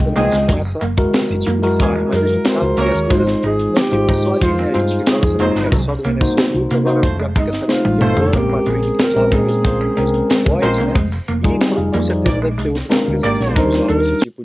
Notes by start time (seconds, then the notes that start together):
Already playing: G3 G#3 F4 G#4 D#5 G5
0.00 C2, kick
0.16 C2 D#3 G#3 A#3 C4 F4 G#4 D#5 G5, closed hi-hat
0.32 C#2 G#3, snare, closed hi-hat
0.48 F#1 F#3, kick, closed hi-hat
0.65 muted clean electric guitar stroke
0.81 F#1 A#3, closed hi-hat
0.97 G#3 E4 F#4 A#4, kick, closed hi-hat
1.14 snare, closed hi-hat
1.30 F#1
1.46 F#2 A#3, closed hi-hat
1.62 G#3 E4 F#4 A#4, closed hi-hat
1.79 E2 E3 C#4 G#4, muted clean electric guitar stroke, kick, closed hi-hat
1.96 G#3
2.12 F#2 G#3 A#4, closed hi-hat
2.29 closed hi-hat
2.45 G#3 E4 F#4 G#4 C5, snare, closed hi-hat
2.52 A#4
2.61 C#2
2.77 C#2 E3 A#3 C#4 A#4, closed hi-hat
2.81 C#5
2.94 D#2, closed hi-hat
3.10 G#1 G#3 D#4 F4 C5, kick, closed hi-hat
3.27 muted clean electric guitar stroke, snare, closed hi-hat
3.43 G#1 D#4 G#4, closed hi-hat
3.59 closed hi-hat
3.76 G4, snare, closed hi-hat
3.92 G#1 G#3 D#4 F4 C5, closed hi-hat
4.09 G#2 D#4, kick, closed hi-hat
4.25 closed hi-hat
4.41 F2 G#3 F4 C5, muted clean electric guitar stroke, kick, closed hi-hat
4.58 C4, closed hi-hat
4.73 G2 C4 D#4 F4 G#4 C5, closed hi-hat
4.90 closed hi-hat
5.06 G#4, muted clean electric guitar stroke, snare, closed hi-hat
5.23 F2, kick
5.39 F1 F#3 G#3 A#3 D#4 F4 C5, closed hi-hat
5.56 G1 G#3, snare, closed hi-hat
5.72 C2 F#3, kick, closed hi-hat
5.88 muted clean electric guitar stroke, closed hi-hat
6.04 C2 A#3, closed hi-hat
6.21 A#3 D#4 F#4 C5, kick, closed hi-hat
6.38 snare, closed hi-hat
6.54 C2, closed hi-hat
6.71 C3 A#3, closed hi-hat
6.86 A#3 D#4 F#4 C5, closed hi-hat
7.03 F1 A3 F4 C5, muted clean electric guitar stroke, kick, closed hi-hat
7.19 G#3
7.36 G1 G#3 D#4, kick, closed hi-hat
7.53 snare, closed hi-hat
7.68 A3 D#4 F4 C5, snare
7.85 A1, high tom
8.01 G1 A3 F4 A4 C5, mid tom
8.17 F1, floor tom
8.33 A#1 G#3 A#3 C4 C#4 G4 A#4, kick, closed hi-hat
8.50 muted clean electric guitar stroke
8.66 A#1 G#3 G#4, closed hi-hat
8.83 closed hi-hat
8.99 A#4, snare, closed hi-hat
9.15 A#1 G#3 C4 C#4 A#4
9.32 A#2 D#4 G#4, kick, closed hi-hat
9.48 closed hi-hat
9.64 A#1 G#3 F4 C5, muted clean electric guitar stroke, kick, closed hi-hat
9.81 C#4
9.96 C2 G#3 C4 C#4 A#4, closed hi-hat
10.14 closed hi-hat
10.30 muted clean electric guitar stroke, snare, closed hi-hat
10.46 C#2, kick
10.62 A#1 G#3 C4 C#4 F4 A#4 C5, closed hi-hat
10.78 C2 A#3, closed hi-hat
10.95 F1 G#3, kick, closed hi-hat
11.12 muted clean electric guitar stroke, closed hi-hat
11.28 F1 A#3, closed hi-hat
11.44 G3 D#4 F4 G#4, kick, closed hi-hat
11.61 snare, closed hi-hat
11.77 F1 G#4 F5, closed hi-hat
11.93 F2 A#3 F4 D5, closed hi-hat
12.09 D#4 C5, closed hi-hat
12.25 A#1 A#3 G#4 D5, muted clean electric guitar stroke, kick, closed hi-hat
12.42 G#3
12.58 C2 G#3, closed hi-hat
12.75 snare, closed hi-hat
12.90 G#3 D4 F4 A#4, snare, closed hi-hat
13.08 D2
13.23 G#1 A#3 G4 D5, closed hi-hat
13.40 A#1, snare, closed hi-hat
13.56 D#2 G3 D4 D#4 A#4 C5, kick, closed hi-hat
13.73 muted clean electric guitar stroke, snare
13.88 D#2 D4 A#4, closed hi-hat
14.05 closed hi-hat